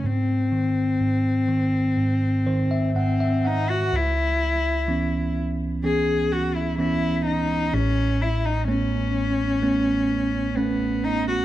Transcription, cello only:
X:1
M:4/4
L:1/16
Q:1/4=63
K:C#m
V:1 name="Cello"
^B,12 B,2 D F | E6 z2 G2 F E E2 D2 | C2 E D C8 B,2 D F |]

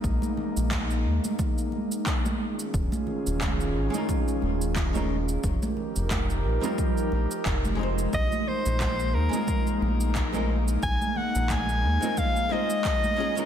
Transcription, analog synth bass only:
X:1
M:4/4
L:1/16
Q:"Swing 16ths" 1/4=89
K:Bbm
V:1 name="Analog synth bass" clef=bass
B,,, z2 B,,,3 E,, z8 z | E,,, z2 E,,,3 A,,, z3 E,,,6 | F,,, z2 F,,,3 B,,, z3 B,,, z F,,,4 | B,,, z2 B,,,3 E,, z3 B,,,6 |
B,,, z2 B,,,3 E,, z8 z |]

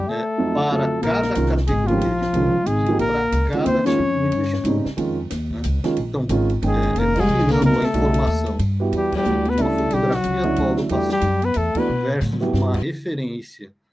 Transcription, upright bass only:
X:1
M:3/4
L:1/8
Q:"Swing" 1/4=182
K:Flyd
V:1 name="Upright bass" clef=bass
z6 | [K:Bbdor] B,,,2 C,,2 A,,,2 | B,,,2 C,, z A,,,2 | B,,,2 D,, z E,,2 |
F,,2 G,,2 A,, z | F,,2 E,,2 D,, z | B,,,2 A,,,2 G,,,2 | F,,,2 C,,2 D,, z |
=B,,,2 ^D,,2 G,,2 | [K:Edor] E,,2 D,,2 C,,2 | B,,,2 C,,2 D,,2 | E,,2 F,,2 E,, z |
B,,2 A,,2 G,,2 |]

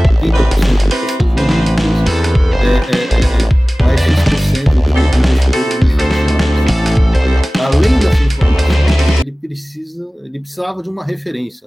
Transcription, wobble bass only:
X:1
M:4/4
L:1/16
Q:"Swing 16ths" 1/4=104
K:Am
V:1 name="Wobble bass" clef=bass
A,,,3 G,,,3 z8 z2 | z G,,,2 z2 A,,,3 z2 E,,3 z3 | D,,3 C,,3 z8 z2 | z C,,2 z2 D,,3 z2 D,,6 |]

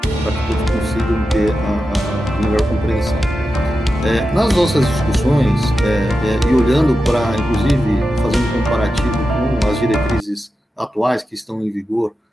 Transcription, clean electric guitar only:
X:1
M:4/4
L:1/8
Q:1/4=94
K:Dm
V:1 name="Clean electric guitar"
D,, A, F C A, D, A, C | D,, A, F C A, D, A, C | B,, D B F D B, D F | B,, D B F D B, D F |]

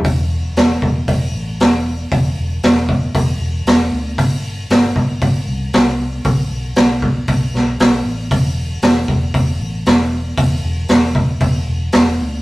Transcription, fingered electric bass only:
X:1
M:4/4
L:1/8
Q:1/4=116
K:G
V:1 name="Fingered electric bass" clef=bass
E,,,2 E,,, E,,, E,,, A,,, E,,,2 | E,,, E,,, E,,,2 E,,, E,,, E,,, D,, | G,,,2 G,,, G,,, G,,, C,, C,,2 | B,,, B,,, B,,,2 B,,, B,,, B,,, A,,, |
E,,,2 E,,, E,,, E,,, A,,, E,,,2 | E,,, E,,, E,,,2 E,,, E,,, E,,, D,, |]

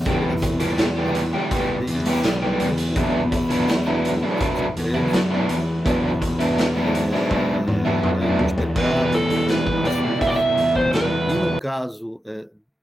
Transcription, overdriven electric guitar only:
X:1
M:4/4
L:1/16
Q:1/4=83
K:Em
V:1 name="Overdriven electric guitar"
[E,G,B,G] z2 [E,G,B,G] z [E,G,B,G] z [E,G,B,G] [E,G,B,G] z2 [E,G,B,G] z [E,G,B,G] z2 | [F,B,DE] z2 [F,B,DE] z [F,B,DE] z [F,B,DE] [F,B,DE] z2 [F,B,DE] z [F,B,DE] z2 | [F,B,DE] z2 [F,B,DE] z [F,B,DE] z [F,B,DE] [F,B,DE] z2 [F,B,DE] z [F,B,DE] z2 | [E,,B,,E,G,EG]6 [E,,B,,E,G,EG]8- [E,,B,,E,G,EG]2 |]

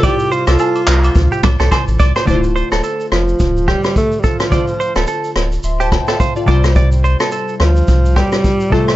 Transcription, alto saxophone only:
X:1
M:4/4
L:1/16
Q:"Swing 16ths" 1/4=107
K:Dm
V:1 name="Alto saxophone" clef=bass
G2 F8 z6 | z6 F,4 G,2 A,3/2 G,/2 F,2- | F,4 z12 | z6 F,4 G,4 A,2 |]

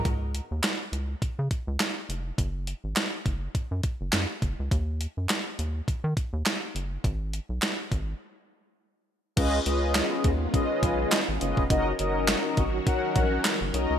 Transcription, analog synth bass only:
X:1
M:4/4
L:1/16
Q:"Swing 16ths" 1/4=103
K:C#mix
V:1 name="Analog synth bass" clef=bass
C,,3 D,, z2 C,,2 C, C, z C,, z2 E,,,2 | F,,,3 G,,, z2 F,,,2 F,, F,, z F,,, F,, z F,,, C,, | D,,3 F,, z2 D,,2 D, D, z D,, z2 F,,,2 | G,,,3 B,,, z2 G,,,2 z8 |
C,,2 C,,3 z D,,2 z2 B,,,2 z G,,, F,,, E,,, | F,,,2 F,,,3 z G,,,2 z2 A,,,2 z F,,, B,,, C,, |]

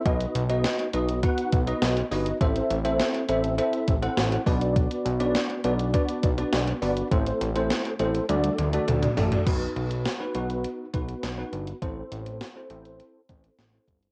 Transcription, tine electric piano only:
X:1
M:4/4
L:1/16
Q:1/4=102
K:Bphr
V:1 name="Tine electric piano"
[B,^DFB^d]3 [B,DFBd]3 [B,DFBd]2 [B,DFBf]3 [B,DFBd]3 [B,DFBd]2 | [CEAce]3 [CEAce]3 [CEAce]2 [CEAce]3 [CEAcf]3 [B,DFBd]2- | [B,DFBd]2 z [B,DFBd]3 [B,DFBd]2 [B,DFBd]3 [B,DFBd]3 [B,DFBd]2 | [A,CEAc]3 [A,CEAc]3 [A,CEAc]2 [A,DFAd]3 [A,DFAd]3 [A,DFAd]2 |
[B,^DFB]4 z [B,DFB] [B,DFB]3 z [B,DFB]3 [B,DFB]3 | [CEAc]4 z [CEAc] [CEAc]3 z [CEAc]3 [CEAc]3 |]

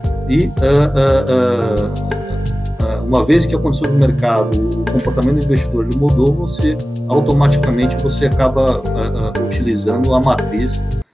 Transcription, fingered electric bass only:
X:1
M:4/4
L:1/16
Q:"Swing 16ths" 1/4=87
K:Gm
V:1 name="Fingered electric bass" clef=bass
G,,,2 z G,,,2 z G,,4 G,,,2 z G,,,2 z | B,,,2 z B,,,2 z B,,4 B,,,2 z B,,,2 z | B,,,2 z B,,,2 z B,,4 B,,,2 z B,,,2 z | G,,,2 z G,,,2 z G,,4 G,,,2 z G,,,2 z |]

